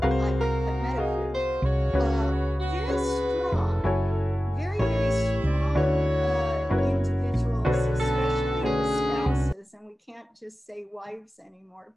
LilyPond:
<<
  \new Staff \with { instrumentName = "Grand piano" } { \time 6/8 \key fis \minor \tempo 4. = 63 <bis, fis' gis' ais' b' bis' eis''>4. <fis' gis' ais' dis'' eis''>4. | <cis cis' fis' gis' b' cis''>4. <cis' fis' gis' b' cis''>4. | <e' fis' a' cis'' gis''>4. <a, e' g' a' bes' cis''>4. | <d d' e' fis' a' b' cis''>4. <cis' e' fis' ais' b' cis''>4. |
<b, d fis' a' b' bis' cis''>4. <d a cis' fis' b' cis''>4. | }
  \new Staff \with { instrumentName = "Horn section" } { \time 6/8 \key fis \minor << { r8 ais'4 gis'8 bis'8 cis''8~ | cis''8 cis''8 fis'8 b'4 a'8~ | a'4 r8 cis''4 d''8 | cis''2 r4 |
r8 a'4 gis'4 fis'8 | } \\ { r8 <dis' fis'>4. r8 <fis' gis'>8~ | <fis' gis'>4 r8 <fis' gis'>4 <cis' e'>8~ | <cis' e'>4 r8 <e' g'>4. | <e' fis'>2 r4 |
r8 <cis' d'>4 <cis' d'>4. | } >> }
  \new Staff \with { instrumentName = "Fingered electric bass" } { \clef bass \time 6/8 \key fis \minor bis,,2~ bis,,8 bis,,8 | cis,2~ cis,8 eis,,8 | fis,,4. a,,4 cis,8 | d,4. fis,,4 ais,,8 |
b,,2~ b,,8 bis,,8 | }
>>